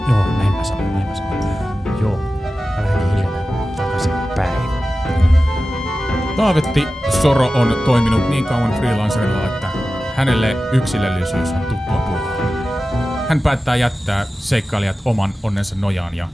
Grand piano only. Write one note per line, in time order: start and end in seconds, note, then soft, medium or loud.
0.25 0.48 A1 soft
0.25 0.48 A2 soft
0.25 0.48 D3 soft
0.25 0.48 A3 soft
0.25 0.48 C4 soft
0.25 0.48 F#4 soft
0.79 0.96 D3 medium
0.79 0.96 E3 medium
0.79 0.96 G3 medium
1.32 1.49 D3 medium
1.32 1.49 E3 medium
1.32 1.49 G3 medium
1.85 2.03 F#3 medium
1.85 2.03 A3 medium
1.85 2.03 B3 medium
2.94 3.18 E2 medium
2.94 3.18 E3 medium
2.94 3.17 G3 medium
2.94 3.17 B3 medium
2.94 3.18 G4 medium
3.48 3.70 B1 soft
3.48 3.70 B2 soft
3.48 3.70 E3 soft
3.48 3.71 G3 soft
3.48 3.71 B3 soft
3.48 3.71 G4 soft
4.01 4.23 E2 medium
4.01 4.23 E3 medium
4.01 4.23 G3 medium
4.01 4.23 B3 medium
4.01 4.23 G4 medium
4.52 4.75 B1 medium
4.52 4.75 B2 soft
4.52 4.75 E3 soft
4.52 4.75 G3 soft
4.52 4.75 B3 soft
4.52 4.75 G4 soft
5.05 5.27 E2 medium
5.05 5.27 E3 medium
5.05 5.27 G3 medium
5.05 5.27 C4 medium
5.05 5.27 G4 medium
5.56 5.79 E2 soft
5.56 5.79 E3 soft
5.56 5.79 G3 soft
5.56 5.79 C4 soft
5.56 5.79 G4 soft
6.09 6.32 E2 medium
6.09 6.32 E3 medium
6.09 6.31 G3 medium
6.09 6.32 C4 medium
6.09 6.32 G4 medium
6.61 6.84 E2 medium
6.61 6.84 E3 soft
6.61 6.84 G3 soft
6.61 6.84 C4 soft
6.61 6.84 G4 soft
7.13 7.35 F#2 medium
7.13 7.35 E3 medium
7.13 7.35 F#3 medium
7.13 7.35 A#3 medium
7.13 7.35 C#4 medium
7.13 7.35 F#4 medium
7.64 7.87 C#2 soft
7.64 7.87 C#3 medium
7.64 7.87 E3 soft
7.64 7.87 A#3 soft
7.64 7.87 C#4 soft
7.64 7.87 F#4 soft
8.16 8.39 F#2 medium
8.16 8.39 E3 medium
8.16 8.39 F#3 medium
8.16 8.39 A#3 medium
8.16 8.39 C#4 medium
8.16 8.39 F#4 medium
8.68 8.91 C#2 medium
8.68 8.91 C#3 soft
8.68 8.91 E3 soft
8.68 8.91 A#3 soft
8.68 8.91 C#4 soft
8.68 8.91 F#4 medium
9.01 9.08 G#1 soft
9.08 9.15 A1 medium
9.15 9.21 A#1 medium
9.22 9.44 B1 medium
9.22 9.44 B2 medium
9.22 9.44 D#3 medium
9.22 9.44 F#3 medium
9.22 9.44 B3 medium
9.22 9.44 F#4 medium
9.74 9.96 F#1 soft
9.74 9.96 F#2 soft
9.74 9.96 D#3 soft
9.74 9.96 F#3 soft
9.74 9.96 B3 soft
9.74 9.96 F#4 soft
10.27 10.49 B1 medium
10.27 10.49 B2 medium
10.27 10.49 D#3 medium
10.27 10.50 F#3 medium
10.27 10.49 B3 medium
10.27 10.50 F#4 medium
10.80 11.02 F#1 medium
10.80 11.02 F#2 soft
10.80 11.02 D#3 soft
10.80 11.02 F#3 soft
10.80 11.02 B3 soft
10.80 11.03 F#4 soft
11.33 11.56 E2 medium
11.33 11.56 E3 medium
11.33 11.56 G3 medium
11.33 11.56 B3 medium
11.33 11.56 G4 medium
11.87 12.09 B1 soft
11.87 12.09 B2 soft
11.87 12.09 E3 soft
11.87 12.09 G3 soft
11.87 12.09 B3 soft
11.87 12.09 G4 soft
12.38 12.61 E2 medium
12.38 12.61 E3 medium
12.38 12.61 G3 medium
12.38 12.61 B3 medium
12.38 12.61 G4 medium
12.91 13.13 B1 medium
12.91 13.13 B2 medium
12.91 13.13 E3 soft
12.91 13.13 G3 soft
12.91 13.13 B3 soft
12.91 13.13 G4 soft
13.24 13.30 C2 soft